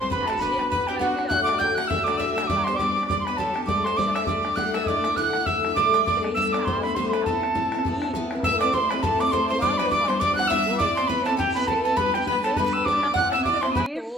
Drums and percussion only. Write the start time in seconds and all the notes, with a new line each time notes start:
0.11 bodhran
0.30 bodhran
0.42 bodhran
0.51 bodhran
0.59 bodhran
0.72 bodhran
0.89 bodhran
1.01 bodhran
1.19 bodhran
1.31 bodhran
1.49 bodhran
1.61 bodhran
1.70 bodhran
1.78 bodhran
1.91 bodhran
2.08 bodhran
2.20 bodhran
2.38 bodhran
2.50 bodhran
2.67 bodhran
2.79 bodhran
2.89 bodhran
3.03 bodhran
3.10 bodhran
3.27 bodhran
3.39 bodhran
3.56 bodhran
3.68 bodhran
3.86 bodhran
3.99 bodhran
4.08 bodhran
4.16 bodhran
4.27 bodhran
4.45 bodhran
4.57 bodhran
4.74 bodhran
4.86 bodhran
5.04 bodhran
5.16 bodhran
5.25 bodhran
5.33 bodhran
5.47 bodhran
5.65 bodhran
5.77 bodhran
5.94 bodhran
6.07 bodhran
6.24 bodhran
6.37 bodhran
6.47 bodhran
6.54 bodhran
6.67 bodhran
6.83 bodhran
6.97 bodhran
7.13 bodhran
7.26 bodhran
7.43 bodhran
7.56 bodhran
7.64 bodhran
7.72 bodhran
7.79 bodhran
7.85 bodhran
8.02 bodhran
8.14 bodhran
8.31 bodhran
8.43 bodhran
8.61 bodhran
8.74 bodhran
8.91 bodhran
9.03 bodhran
9.20 bodhran
9.33 bodhran
9.62 bodhran
9.79 bodhran
9.92 bodhran
10.10 bodhran
10.22 bodhran
10.39 bodhran
10.51 bodhran
10.80 bodhran
10.97 bodhran
11.10 bodhran
11.26 bodhran
11.40 bodhran
11.56 bodhran
11.68 bodhran
11.97 bodhran
12.14 bodhran
12.27 bodhran
12.44 bodhran
12.56 bodhran
12.86 bodhran
13.03 bodhran
13.16 bodhran
13.32 bodhran
13.45 bodhran
13.63 bodhran
13.76 bodhran